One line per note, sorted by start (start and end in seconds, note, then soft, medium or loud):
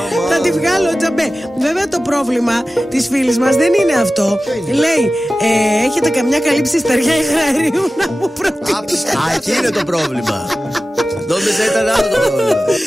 0.00 0.39 A#2 medium
0.00 0.22 D4 soft
0.11 0.95 A#4 medium
0.23 0.91 D4 soft
0.40 0.73 G#2 medium
0.74 0.90 G2 medium
0.91 1.39 F2 medium
0.91 2.94 A3 medium
0.91 1.42 C4 medium
0.91 1.25 D#4 medium
1.26 1.43 D#4 soft
1.43 1.91 F2 medium
1.43 1.61 C4 soft
1.61 1.76 D#4 soft
1.77 2.27 D#4 soft
1.96 2.43 F2 medium
1.96 3.45 F4 medium
2.29 2.76 D#4 soft
2.47 2.94 F2 medium
2.47 2.95 C4 medium
2.77 2.96 D#4 soft
2.77 2.80 A#4 loud
2.97 3.44 A#2 medium
3.28 3.98 A#4 medium
3.46 3.95 A#2 medium
3.46 3.78 C#5 medium
3.78 3.95 D5 loud
3.96 4.28 C#5 medium
4.01 4.47 A#2 medium
4.28 4.40 D5 loud
4.46 4.77 A#4 medium
4.51 4.98 A#2 medium
4.78 4.96 A#4 medium
4.97 5.30 A#4 medium
5.03 5.50 A#2 medium
5.30 6.02 G#4 medium
5.52 6.00 A#2 medium
5.52 5.84 D4 soft
5.85 6.38 D4 soft
6.02 6.51 A#2 medium
6.02 6.50 A#4 medium
6.38 7.38 D4 soft
6.51 6.67 A#4 medium
6.56 7.03 A#2 medium
6.85 7.35 A#4 medium
7.06 7.53 A#2 medium
7.35 7.48 G#4 medium
7.56 8.05 A#2 medium
7.56 8.64 A#4 medium
7.91 8.00 C4 soft
8.00 8.41 D4 soft
8.09 8.56 A#2 medium
8.43 8.93 D4 soft
8.61 9.08 A#2 medium
8.61 10.64 G#3 soft
8.61 9.11 G#4 medium
8.94 9.10 D4 soft
9.12 9.59 A#2 medium
9.46 9.96 D4 soft
9.64 10.11 A#2 medium
9.98 10.47 D4 soft
10.15 10.62 A#2 medium
10.15 10.97 G#4 soft
10.48 11.15 D4 soft
10.65 11.12 A#2 medium
10.65 11.16 G#3 soft
10.98 11.67 A#4 medium
11.17 11.64 D#3 medium
11.50 12.67 G4 soft
11.67 12.15 D#3 medium
11.67 11.98 C#5 medium
11.99 12.16 D#5 loud
12.16 12.66 D#3 medium
12.16 12.50 C#5 medium
12.51 12.77 D#5 medium
12.68 12.77 D#3 medium
12.68 12.77 A#4 medium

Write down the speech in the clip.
Άμα. θα τη βγάλω τζαμπέ. Βέβαια το πρόβλημα της φίλης μας δεν είναι αυτό. Λέει: ε, Έχετε καμιά καλή ψιστεριά υγραερίου να μου προτείνετε. Α, εκεί είναι το πρόβλημα. Νόμιζα ήταν άλλο το πρόβλημα.